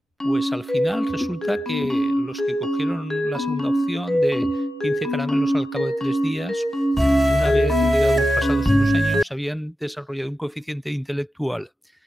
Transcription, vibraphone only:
0.20 0.47 C#4 medium
0.68 0.82 B4 medium
0.93 1.19 C#4 soft
1.41 1.55 G#4 soft
1.66 1.79 B3 soft
1.90 2.16 C#4 medium
2.39 2.52 G#4 medium
2.63 2.89 C#4 soft
3.10 3.24 G#4 medium
3.35 3.48 B3 soft
3.59 3.86 C#4 medium
4.08 4.21 B4 medium
4.32 4.58 C#4 medium
4.81 4.94 G#4 medium
5.05 5.18 B3 soft
5.29 5.55 C#4 medium
5.76 5.90 A#4 medium
6.01 6.27 C#4 medium
6.49 6.62 A#4 medium
6.73 6.86 C#4 medium
6.97 7.23 C#4 medium
7.45 7.59 G#4 medium
7.70 7.83 B3 medium
7.93 8.20 G#4 medium
8.42 8.55 C#4 medium
8.66 8.92 C#4 medium
9.14 9.23 G#4 medium

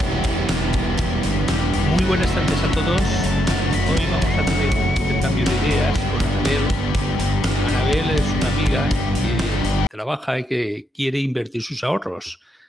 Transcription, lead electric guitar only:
2.01 2.25 F#5 medium
2.25 2.49 E5 medium
2.50 2.75 E5 medium
2.75 2.99 F#5 medium
3.00 3.24 A5 medium
3.25 3.75 A5 medium
3.75 3.99 B5 medium
4.00 4.24 A5 medium
4.25 5.19 C#6 medium

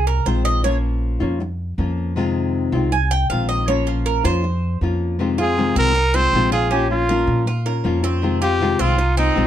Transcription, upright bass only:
0.00 0.22 C2 medium
0.26 1.15 A#1 medium
1.21 1.74 F2 medium
1.78 2.67 F2 medium
2.72 3.26 C2 loud
3.30 4.19 A#1 medium
4.24 4.77 F2 loud
4.81 5.70 F2 medium
5.76 6.29 C2 medium
6.33 7.22 A#1 medium
7.27 7.80 A#2 loud
7.85 8.73 F2 medium
8.79 9.32 C2 medium
9.36 9.47 A#1 medium

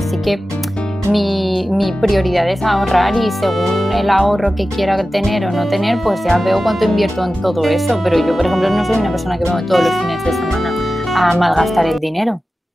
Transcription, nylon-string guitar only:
0.00 1.00 G2 medium
0.00 0.31 D#3 medium
0.00 0.32 A#3 medium
0.00 0.32 D4 medium
0.50 0.66 D#3 medium
0.50 0.66 A#3 medium
0.50 0.66 D4 medium
0.76 1.78 A3 medium
0.76 1.78 D#4 medium
0.76 1.78 G4 medium
1.03 2.06 F3 medium
1.82 2.04 A3 medium
1.82 2.04 D#4 medium
1.82 2.05 G4 medium
2.08 3.11 C3 medium
2.08 2.42 A3 soft
2.08 2.43 D#4 medium
2.08 2.43 G4 medium
2.61 2.83 A3 medium
2.61 2.83 D#4 medium
2.61 2.83 G4 medium
2.87 3.62 B3 medium
2.87 3.62 A4 medium
3.13 4.16 G3 medium
3.67 4.37 B3 medium
3.67 4.38 F#4 medium
3.67 4.38 A4 medium
4.19 5.22 D3 medium
4.71 5.05 B3 medium
4.71 5.06 F#4 medium
4.71 5.06 A4 medium
5.24 6.27 A2 soft
5.24 5.95 G3 medium
5.24 5.95 C4 soft
5.24 5.95 E4 medium
6.29 7.32 G#2 medium
6.29 6.78 F#3 medium
6.29 6.78 A#3 soft
6.29 6.78 C4 medium
6.82 7.04 F#3 medium
6.82 7.04 A#3 medium
6.82 7.05 C4 medium
7.09 7.83 B3 medium
7.09 7.84 F#4 medium
7.09 7.84 A4 medium
7.35 8.38 G3 medium
8.14 8.89 B3 medium
8.14 8.89 D4 medium
8.14 8.89 G#4 medium
8.40 9.43 E3 medium
8.93 9.27 B3 medium
8.93 9.27 D4 medium
8.93 9.27 G#4 medium
9.46 10.49 A2 medium
9.46 10.21 G3 medium
9.46 10.21 C4 medium
9.46 10.21 E4 medium
10.25 10.99 A3 medium
10.25 11.00 C4 medium
10.25 11.00 F#4 medium
10.51 11.54 D3 medium
11.04 11.37 A3 medium
11.04 11.38 C4 medium
11.04 11.38 F#4 medium
11.56 11.98 G3 medium
11.56 11.90 B3 soft
11.56 11.90 F#4 medium
11.56 11.91 A4 medium

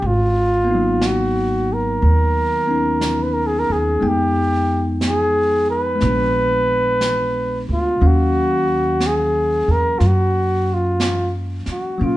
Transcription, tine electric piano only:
0.64 4.00 A#3 medium
0.64 2.66 B3 soft
0.71 4.05 F#3 medium
0.71 2.69 D#4 soft
2.67 4.00 B3 soft
2.67 4.02 C#4 soft
2.67 4.00 D#4 soft
4.00 5.94 G#3 soft
4.00 5.98 B3 soft
4.00 6.01 D#4 soft
4.00 6.02 G5 medium
5.95 7.98 G#3 soft
5.95 8.00 B3 soft
6.03 8.02 D4 soft
6.03 8.04 F4 soft
8.01 11.97 F#3 soft
8.01 11.98 A#3 soft
8.01 12.00 C#4 soft
8.01 12.01 F5 medium
11.98 12.16 F#3 soft
11.98 12.16 A#3 soft
11.98 12.16 C#4 soft
12.03 12.16 F4 medium

